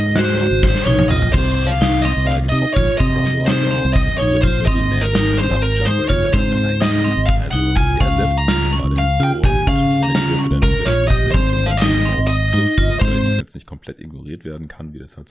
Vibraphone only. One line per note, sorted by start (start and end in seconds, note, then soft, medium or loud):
0.16 0.28 F#4 medium
0.40 0.64 F#4 medium
0.87 0.99 D#4 medium
1.10 1.23 F4 medium
1.33 1.58 C4 medium
1.81 1.94 D#4 medium
2.05 2.30 C4 medium
2.52 2.64 D#4 medium
2.76 2.88 F4 medium
3.00 3.24 C4 medium
3.47 3.60 D#4 medium
3.71 3.96 C4 medium
4.19 4.32 D#4 medium
4.43 4.56 F4 medium
4.67 4.92 C4 medium
5.15 5.27 D#4 medium
5.39 5.63 C4 medium
5.86 5.98 D#4 medium
6.09 6.22 F4 medium
6.33 6.58 C4 medium
6.80 6.93 D#4 medium
7.05 7.29 C4 medium
7.53 7.65 D#4 medium
7.76 7.89 F4 medium
8.00 8.25 C#4 medium
8.49 8.61 F4 medium
8.73 8.97 C#4 medium
9.20 9.32 F4 medium
9.44 9.57 G4 medium
9.68 9.92 C#4 medium
10.15 10.27 F4 medium
10.39 10.63 C#4 medium
10.86 10.99 F4 medium
11.10 11.23 G4 medium
11.34 11.59 C4 medium
11.82 11.94 D#4 medium
12.05 12.30 C4 medium
12.53 12.66 D#4 medium
12.78 12.90 F4 medium
13.01 13.26 C4 medium